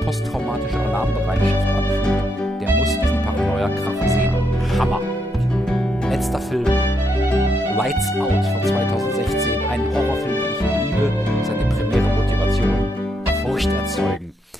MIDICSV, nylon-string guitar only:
0, 0, Header, 1, 2, 480
1, 0, Start_track
1, 0, Key_signature, 1, "major"
1, 0, Tempo, 670391
1, 974, Time_signature, 4, 2, 24, 8
1, 2401, Tempo, 658617
1, 7201, Tempo, 665188
1, 10263, End_track
2, 0, Start_track
2, 0, Title_t, "Nylon-string guitar"
2, 0, Program_c, 0, 24
2, 0, Note_on_c, 0, 57, 47
2, 0, Note_on_c, 0, 62, 53
2, 0, Note_on_c, 0, 66, 54
2, 138, Note_off_c, 0, 66, 0
2, 141, Note_off_c, 0, 57, 0
2, 141, Note_off_c, 0, 62, 0
2, 153, Note_on_c, 0, 66, 53
2, 170, Note_on_c, 0, 57, 46
2, 170, Note_on_c, 0, 62, 43
2, 261, Note_off_c, 0, 66, 0
2, 270, Note_off_c, 0, 57, 0
2, 270, Note_off_c, 0, 62, 0
2, 273, Note_on_c, 0, 50, 55
2, 278, Note_on_c, 0, 57, 59
2, 279, Note_on_c, 0, 62, 60
2, 281, Note_on_c, 0, 66, 70
2, 378, Note_off_c, 0, 62, 0
2, 380, Note_off_c, 0, 50, 0
2, 383, Note_off_c, 0, 57, 0
2, 385, Note_off_c, 0, 66, 0
2, 387, Note_on_c, 0, 62, 36
2, 392, Note_on_c, 0, 66, 45
2, 395, Note_on_c, 0, 57, 44
2, 499, Note_off_c, 0, 62, 0
2, 501, Note_off_c, 0, 66, 0
2, 502, Note_off_c, 0, 57, 0
2, 513, Note_on_c, 0, 50, 72
2, 515, Note_on_c, 0, 57, 73
2, 521, Note_on_c, 0, 62, 78
2, 523, Note_on_c, 0, 66, 82
2, 744, Note_off_c, 0, 50, 0
2, 748, Note_off_c, 0, 57, 0
2, 751, Note_off_c, 0, 62, 0
2, 752, Note_off_c, 0, 66, 0
2, 753, Note_on_c, 0, 50, 49
2, 761, Note_on_c, 0, 57, 56
2, 766, Note_on_c, 0, 62, 61
2, 770, Note_on_c, 0, 66, 61
2, 983, Note_off_c, 0, 50, 0
2, 987, Note_off_c, 0, 57, 0
2, 989, Note_off_c, 0, 62, 0
2, 991, Note_off_c, 0, 66, 0
2, 996, Note_on_c, 0, 43, 72
2, 996, Note_on_c, 0, 50, 71
2, 997, Note_on_c, 0, 59, 69
2, 1006, Note_on_c, 0, 55, 66
2, 1006, Note_on_c, 0, 62, 66
2, 1010, Note_on_c, 0, 67, 76
2, 1344, Note_off_c, 0, 43, 0
2, 1344, Note_off_c, 0, 50, 0
2, 1345, Note_off_c, 0, 59, 0
2, 1348, Note_off_c, 0, 67, 0
2, 1349, Note_off_c, 0, 55, 0
2, 1349, Note_off_c, 0, 62, 0
2, 1356, Note_on_c, 0, 67, 43
2, 1358, Note_on_c, 0, 62, 41
2, 1361, Note_on_c, 0, 59, 47
2, 1363, Note_on_c, 0, 55, 38
2, 1452, Note_off_c, 0, 62, 0
2, 1453, Note_off_c, 0, 55, 0
2, 1457, Note_on_c, 0, 50, 87
2, 1459, Note_off_c, 0, 59, 0
2, 1460, Note_off_c, 0, 67, 0
2, 1461, Note_on_c, 0, 62, 88
2, 1462, Note_on_c, 0, 43, 72
2, 1462, Note_on_c, 0, 55, 76
2, 1468, Note_on_c, 0, 59, 89
2, 1469, Note_on_c, 0, 67, 90
2, 1564, Note_off_c, 0, 67, 0
2, 1573, Note_on_c, 0, 67, 36
2, 1574, Note_off_c, 0, 50, 0
2, 1575, Note_off_c, 0, 62, 0
2, 1576, Note_off_c, 0, 43, 0
2, 1576, Note_off_c, 0, 55, 0
2, 1579, Note_off_c, 0, 59, 0
2, 1585, Note_on_c, 0, 62, 38
2, 1586, Note_on_c, 0, 55, 35
2, 1588, Note_on_c, 0, 59, 31
2, 1686, Note_off_c, 0, 55, 0
2, 1689, Note_off_c, 0, 62, 0
2, 1692, Note_off_c, 0, 67, 0
2, 1695, Note_on_c, 0, 55, 54
2, 1696, Note_off_c, 0, 59, 0
2, 1698, Note_on_c, 0, 62, 57
2, 1705, Note_on_c, 0, 59, 49
2, 1706, Note_on_c, 0, 67, 65
2, 2043, Note_off_c, 0, 67, 0
2, 2045, Note_off_c, 0, 62, 0
2, 2046, Note_off_c, 0, 59, 0
2, 2049, Note_off_c, 0, 55, 0
2, 2051, Note_on_c, 0, 67, 44
2, 2053, Note_on_c, 0, 62, 44
2, 2054, Note_on_c, 0, 59, 41
2, 2070, Note_on_c, 0, 55, 39
2, 2168, Note_off_c, 0, 55, 0
2, 2169, Note_off_c, 0, 67, 0
2, 2170, Note_off_c, 0, 62, 0
2, 2171, Note_off_c, 0, 59, 0
2, 2176, Note_on_c, 0, 55, 47
2, 2178, Note_on_c, 0, 59, 58
2, 2181, Note_on_c, 0, 67, 53
2, 2182, Note_on_c, 0, 62, 61
2, 2401, Note_off_c, 0, 55, 0
2, 2403, Note_off_c, 0, 59, 0
2, 2409, Note_off_c, 0, 67, 0
2, 2410, Note_off_c, 0, 62, 0
2, 2410, Note_on_c, 0, 55, 72
2, 2411, Note_on_c, 0, 50, 77
2, 2412, Note_on_c, 0, 43, 85
2, 2412, Note_on_c, 0, 59, 71
2, 2417, Note_on_c, 0, 62, 80
2, 2420, Note_on_c, 0, 67, 76
2, 2754, Note_off_c, 0, 67, 0
2, 2761, Note_off_c, 0, 62, 0
2, 2763, Note_on_c, 0, 67, 40
2, 2768, Note_off_c, 0, 50, 0
2, 2768, Note_off_c, 0, 55, 0
2, 2768, Note_off_c, 0, 59, 0
2, 2769, Note_off_c, 0, 43, 0
2, 2770, Note_on_c, 0, 62, 42
2, 2777, Note_on_c, 0, 55, 39
2, 2779, Note_on_c, 0, 59, 37
2, 2882, Note_off_c, 0, 67, 0
2, 2884, Note_on_c, 0, 47, 70
2, 2885, Note_off_c, 0, 55, 0
2, 2886, Note_off_c, 0, 62, 0
2, 2886, Note_on_c, 0, 40, 76
2, 2890, Note_off_c, 0, 59, 0
2, 2890, Note_on_c, 0, 64, 69
2, 2892, Note_on_c, 0, 52, 69
2, 2894, Note_on_c, 0, 55, 81
2, 2894, Note_on_c, 0, 66, 88
2, 3005, Note_off_c, 0, 47, 0
2, 3005, Note_off_c, 0, 64, 0
2, 3006, Note_off_c, 0, 40, 0
2, 3008, Note_off_c, 0, 66, 0
2, 3009, Note_off_c, 0, 52, 0
2, 3010, Note_off_c, 0, 55, 0
2, 3014, Note_on_c, 0, 64, 45
2, 3017, Note_on_c, 0, 66, 45
2, 3018, Note_on_c, 0, 55, 34
2, 3025, Note_on_c, 0, 52, 31
2, 3245, Note_off_c, 0, 66, 0
2, 3250, Note_off_c, 0, 64, 0
2, 3252, Note_off_c, 0, 55, 0
2, 3254, Note_on_c, 0, 66, 53
2, 3256, Note_off_c, 0, 52, 0
2, 3259, Note_on_c, 0, 64, 48
2, 3260, Note_on_c, 0, 55, 43
2, 3266, Note_on_c, 0, 52, 48
2, 3366, Note_off_c, 0, 52, 0
2, 3369, Note_off_c, 0, 66, 0
2, 3369, Note_on_c, 0, 40, 82
2, 3371, Note_off_c, 0, 64, 0
2, 3372, Note_off_c, 0, 55, 0
2, 3374, Note_on_c, 0, 52, 89
2, 3376, Note_on_c, 0, 47, 83
2, 3382, Note_on_c, 0, 55, 76
2, 3382, Note_on_c, 0, 64, 83
2, 3383, Note_on_c, 0, 66, 93
2, 3472, Note_off_c, 0, 66, 0
2, 3480, Note_on_c, 0, 66, 44
2, 3481, Note_off_c, 0, 64, 0
2, 3485, Note_off_c, 0, 52, 0
2, 3486, Note_off_c, 0, 55, 0
2, 3488, Note_off_c, 0, 40, 0
2, 3490, Note_on_c, 0, 64, 37
2, 3492, Note_off_c, 0, 47, 0
2, 3494, Note_on_c, 0, 52, 37
2, 3495, Note_on_c, 0, 55, 33
2, 3595, Note_off_c, 0, 52, 0
2, 3598, Note_off_c, 0, 55, 0
2, 3604, Note_on_c, 0, 52, 56
2, 3605, Note_off_c, 0, 66, 0
2, 3607, Note_off_c, 0, 64, 0
2, 3607, Note_on_c, 0, 55, 47
2, 3615, Note_on_c, 0, 64, 67
2, 3620, Note_on_c, 0, 66, 53
2, 3956, Note_off_c, 0, 66, 0
2, 3963, Note_off_c, 0, 64, 0
2, 3965, Note_on_c, 0, 66, 54
2, 3966, Note_off_c, 0, 52, 0
2, 3967, Note_off_c, 0, 55, 0
2, 3972, Note_on_c, 0, 64, 55
2, 3979, Note_on_c, 0, 52, 40
2, 3980, Note_on_c, 0, 55, 51
2, 4079, Note_off_c, 0, 52, 0
2, 4084, Note_off_c, 0, 55, 0
2, 4084, Note_off_c, 0, 64, 0
2, 4088, Note_off_c, 0, 66, 0
2, 4088, Note_on_c, 0, 52, 71
2, 4093, Note_on_c, 0, 55, 71
2, 4093, Note_on_c, 0, 64, 70
2, 4099, Note_on_c, 0, 66, 77
2, 4327, Note_off_c, 0, 52, 0
2, 4330, Note_off_c, 0, 55, 0
2, 4330, Note_off_c, 0, 64, 0
2, 4333, Note_off_c, 0, 66, 0
2, 4340, Note_on_c, 0, 40, 84
2, 4341, Note_on_c, 0, 47, 88
2, 4342, Note_on_c, 0, 52, 91
2, 4345, Note_on_c, 0, 55, 92
2, 4348, Note_on_c, 0, 66, 84
2, 4351, Note_on_c, 0, 64, 90
2, 4687, Note_off_c, 0, 64, 0
2, 4689, Note_off_c, 0, 66, 0
2, 4695, Note_off_c, 0, 40, 0
2, 4696, Note_off_c, 0, 47, 0
2, 4696, Note_off_c, 0, 52, 0
2, 4696, Note_off_c, 0, 55, 0
2, 4696, Note_on_c, 0, 64, 41
2, 4697, Note_on_c, 0, 66, 54
2, 4705, Note_on_c, 0, 55, 37
2, 4707, Note_on_c, 0, 52, 36
2, 4800, Note_off_c, 0, 55, 0
2, 4800, Note_on_c, 0, 48, 76
2, 4802, Note_off_c, 0, 52, 0
2, 4804, Note_off_c, 0, 66, 0
2, 4807, Note_on_c, 0, 67, 87
2, 4809, Note_on_c, 0, 55, 78
2, 4810, Note_off_c, 0, 64, 0
2, 4811, Note_on_c, 0, 52, 76
2, 4813, Note_on_c, 0, 62, 83
2, 4919, Note_off_c, 0, 67, 0
2, 4924, Note_off_c, 0, 48, 0
2, 4927, Note_on_c, 0, 67, 48
2, 4929, Note_off_c, 0, 55, 0
2, 4930, Note_off_c, 0, 52, 0
2, 4931, Note_off_c, 0, 62, 0
2, 4942, Note_on_c, 0, 62, 43
2, 4945, Note_on_c, 0, 55, 45
2, 5158, Note_off_c, 0, 67, 0
2, 5164, Note_off_c, 0, 55, 0
2, 5164, Note_off_c, 0, 62, 0
2, 5167, Note_on_c, 0, 67, 52
2, 5173, Note_on_c, 0, 55, 38
2, 5173, Note_on_c, 0, 62, 54
2, 5275, Note_off_c, 0, 62, 0
2, 5279, Note_off_c, 0, 67, 0
2, 5281, Note_off_c, 0, 55, 0
2, 5282, Note_on_c, 0, 48, 72
2, 5284, Note_on_c, 0, 62, 86
2, 5286, Note_on_c, 0, 52, 83
2, 5288, Note_on_c, 0, 67, 98
2, 5290, Note_on_c, 0, 55, 92
2, 5392, Note_off_c, 0, 67, 0
2, 5404, Note_off_c, 0, 48, 0
2, 5405, Note_off_c, 0, 62, 0
2, 5406, Note_off_c, 0, 52, 0
2, 5408, Note_off_c, 0, 55, 0
2, 5414, Note_on_c, 0, 62, 38
2, 5420, Note_on_c, 0, 55, 34
2, 5520, Note_on_c, 0, 52, 60
2, 5523, Note_off_c, 0, 62, 0
2, 5524, Note_off_c, 0, 55, 0
2, 5531, Note_on_c, 0, 62, 57
2, 5532, Note_on_c, 0, 55, 50
2, 5539, Note_on_c, 0, 67, 53
2, 5878, Note_off_c, 0, 67, 0
2, 5880, Note_off_c, 0, 52, 0
2, 5886, Note_off_c, 0, 62, 0
2, 5887, Note_off_c, 0, 55, 0
2, 5887, Note_on_c, 0, 67, 51
2, 5898, Note_on_c, 0, 55, 45
2, 5901, Note_on_c, 0, 62, 49
2, 5986, Note_off_c, 0, 55, 0
2, 5986, Note_off_c, 0, 62, 0
2, 5992, Note_on_c, 0, 52, 54
2, 5995, Note_off_c, 0, 67, 0
2, 5995, Note_on_c, 0, 55, 64
2, 5995, Note_on_c, 0, 62, 71
2, 6004, Note_on_c, 0, 67, 67
2, 6235, Note_off_c, 0, 55, 0
2, 6236, Note_off_c, 0, 52, 0
2, 6238, Note_off_c, 0, 62, 0
2, 6242, Note_off_c, 0, 67, 0
2, 6243, Note_on_c, 0, 48, 77
2, 6243, Note_on_c, 0, 55, 79
2, 6244, Note_on_c, 0, 52, 77
2, 6250, Note_on_c, 0, 62, 79
2, 6253, Note_on_c, 0, 67, 94
2, 6590, Note_off_c, 0, 67, 0
2, 6593, Note_off_c, 0, 62, 0
2, 6599, Note_off_c, 0, 55, 0
2, 6599, Note_on_c, 0, 67, 50
2, 6602, Note_on_c, 0, 62, 43
2, 6604, Note_off_c, 0, 48, 0
2, 6604, Note_off_c, 0, 52, 0
2, 6608, Note_on_c, 0, 55, 41
2, 6710, Note_off_c, 0, 67, 0
2, 6713, Note_off_c, 0, 62, 0
2, 6715, Note_on_c, 0, 50, 62
2, 6716, Note_off_c, 0, 55, 0
2, 6719, Note_on_c, 0, 57, 66
2, 6719, Note_on_c, 0, 67, 81
2, 6722, Note_on_c, 0, 62, 75
2, 6830, Note_off_c, 0, 62, 0
2, 6836, Note_off_c, 0, 67, 0
2, 6839, Note_off_c, 0, 57, 0
2, 6839, Note_on_c, 0, 62, 36
2, 6840, Note_off_c, 0, 50, 0
2, 6845, Note_on_c, 0, 67, 47
2, 6848, Note_on_c, 0, 57, 33
2, 7066, Note_off_c, 0, 67, 0
2, 7074, Note_off_c, 0, 62, 0
2, 7074, Note_on_c, 0, 67, 54
2, 7083, Note_on_c, 0, 62, 40
2, 7086, Note_off_c, 0, 57, 0
2, 7094, Note_on_c, 0, 57, 48
2, 7188, Note_off_c, 0, 57, 0
2, 7196, Note_off_c, 0, 62, 0
2, 7197, Note_on_c, 0, 57, 81
2, 7198, Note_off_c, 0, 67, 0
2, 7200, Note_on_c, 0, 50, 85
2, 7205, Note_on_c, 0, 62, 91
2, 7211, Note_on_c, 0, 67, 85
2, 7433, Note_off_c, 0, 50, 0
2, 7435, Note_off_c, 0, 57, 0
2, 7437, Note_off_c, 0, 62, 0
2, 7441, Note_on_c, 0, 50, 48
2, 7443, Note_off_c, 0, 67, 0
2, 7444, Note_on_c, 0, 57, 45
2, 7446, Note_on_c, 0, 62, 61
2, 7452, Note_on_c, 0, 67, 56
2, 7669, Note_off_c, 0, 50, 0
2, 7672, Note_off_c, 0, 57, 0
2, 7676, Note_on_c, 0, 54, 69
2, 7677, Note_off_c, 0, 62, 0
2, 7677, Note_on_c, 0, 50, 69
2, 7680, Note_on_c, 0, 57, 70
2, 7681, Note_off_c, 0, 67, 0
2, 7684, Note_on_c, 0, 64, 65
2, 7686, Note_on_c, 0, 62, 77
2, 7775, Note_off_c, 0, 64, 0
2, 7784, Note_on_c, 0, 64, 49
2, 7787, Note_off_c, 0, 57, 0
2, 7787, Note_off_c, 0, 62, 0
2, 7795, Note_on_c, 0, 57, 48
2, 7795, Note_on_c, 0, 62, 48
2, 7800, Note_off_c, 0, 54, 0
2, 7801, Note_off_c, 0, 50, 0
2, 7899, Note_off_c, 0, 62, 0
2, 7903, Note_off_c, 0, 57, 0
2, 7905, Note_on_c, 0, 54, 60
2, 7906, Note_off_c, 0, 64, 0
2, 7908, Note_on_c, 0, 62, 65
2, 7911, Note_on_c, 0, 57, 55
2, 7914, Note_on_c, 0, 64, 69
2, 8146, Note_off_c, 0, 57, 0
2, 8147, Note_off_c, 0, 54, 0
2, 8147, Note_off_c, 0, 64, 0
2, 8150, Note_off_c, 0, 62, 0
2, 8154, Note_on_c, 0, 50, 80
2, 8155, Note_on_c, 0, 54, 74
2, 8155, Note_on_c, 0, 57, 81
2, 8156, Note_on_c, 0, 64, 82
2, 8159, Note_on_c, 0, 62, 81
2, 8511, Note_off_c, 0, 64, 0
2, 8520, Note_on_c, 0, 64, 40
2, 8521, Note_off_c, 0, 62, 0
2, 8522, Note_off_c, 0, 50, 0
2, 8522, Note_off_c, 0, 54, 0
2, 8522, Note_off_c, 0, 57, 0
2, 8530, Note_on_c, 0, 62, 39
2, 8540, Note_on_c, 0, 57, 34
2, 8628, Note_off_c, 0, 62, 0
2, 8628, Note_on_c, 0, 43, 68
2, 8629, Note_off_c, 0, 57, 0
2, 8632, Note_on_c, 0, 50, 73
2, 8632, Note_on_c, 0, 59, 80
2, 8633, Note_off_c, 0, 64, 0
2, 8634, Note_on_c, 0, 55, 71
2, 8636, Note_on_c, 0, 67, 71
2, 8637, Note_on_c, 0, 62, 66
2, 8996, Note_off_c, 0, 43, 0
2, 8998, Note_off_c, 0, 67, 0
2, 8999, Note_off_c, 0, 50, 0
2, 8999, Note_off_c, 0, 59, 0
2, 9000, Note_off_c, 0, 55, 0
2, 9001, Note_off_c, 0, 62, 0
2, 9007, Note_on_c, 0, 67, 47
2, 9009, Note_on_c, 0, 59, 40
2, 9009, Note_on_c, 0, 62, 42
2, 9017, Note_on_c, 0, 55, 40
2, 9124, Note_off_c, 0, 67, 0
2, 9126, Note_off_c, 0, 59, 0
2, 9126, Note_off_c, 0, 62, 0
2, 9128, Note_off_c, 0, 55, 0
2, 9134, Note_on_c, 0, 43, 72
2, 9135, Note_on_c, 0, 50, 71
2, 9137, Note_on_c, 0, 55, 84
2, 9137, Note_on_c, 0, 67, 77
2, 9140, Note_on_c, 0, 62, 88
2, 9142, Note_on_c, 0, 59, 79
2, 9238, Note_off_c, 0, 67, 0
2, 9247, Note_off_c, 0, 62, 0
2, 9247, Note_on_c, 0, 67, 46
2, 9250, Note_off_c, 0, 43, 0
2, 9250, Note_off_c, 0, 50, 0
2, 9251, Note_off_c, 0, 55, 0
2, 9254, Note_off_c, 0, 59, 0
2, 9255, Note_on_c, 0, 62, 39
2, 9260, Note_on_c, 0, 55, 38
2, 9265, Note_on_c, 0, 59, 37
2, 9364, Note_off_c, 0, 55, 0
2, 9367, Note_off_c, 0, 67, 0
2, 9371, Note_off_c, 0, 62, 0
2, 9372, Note_on_c, 0, 55, 52
2, 9374, Note_off_c, 0, 59, 0
2, 9383, Note_on_c, 0, 59, 51
2, 9385, Note_on_c, 0, 62, 63
2, 9386, Note_on_c, 0, 67, 54
2, 9730, Note_off_c, 0, 55, 0
2, 9732, Note_off_c, 0, 67, 0
2, 9735, Note_off_c, 0, 59, 0
2, 9736, Note_off_c, 0, 62, 0
2, 9740, Note_on_c, 0, 67, 50
2, 9747, Note_on_c, 0, 55, 39
2, 9747, Note_on_c, 0, 62, 46
2, 9752, Note_on_c, 0, 59, 42
2, 9850, Note_off_c, 0, 55, 0
2, 9855, Note_off_c, 0, 67, 0
2, 9858, Note_off_c, 0, 62, 0
2, 9858, Note_on_c, 0, 55, 59
2, 9859, Note_off_c, 0, 59, 0
2, 9867, Note_on_c, 0, 67, 65
2, 9868, Note_on_c, 0, 59, 53
2, 9868, Note_on_c, 0, 62, 51
2, 10090, Note_off_c, 0, 55, 0
2, 10095, Note_off_c, 0, 59, 0
2, 10095, Note_off_c, 0, 62, 0
2, 10095, Note_off_c, 0, 67, 0
2, 10107, Note_on_c, 0, 43, 79
2, 10109, Note_on_c, 0, 50, 88
2, 10109, Note_on_c, 0, 62, 85
2, 10112, Note_on_c, 0, 67, 100
2, 10113, Note_on_c, 0, 55, 83
2, 10114, Note_on_c, 0, 59, 75
2, 10263, Note_off_c, 0, 43, 0
2, 10263, Note_off_c, 0, 50, 0
2, 10263, Note_off_c, 0, 55, 0
2, 10263, Note_off_c, 0, 59, 0
2, 10263, Note_off_c, 0, 62, 0
2, 10263, Note_off_c, 0, 67, 0
2, 10263, End_track
0, 0, End_of_file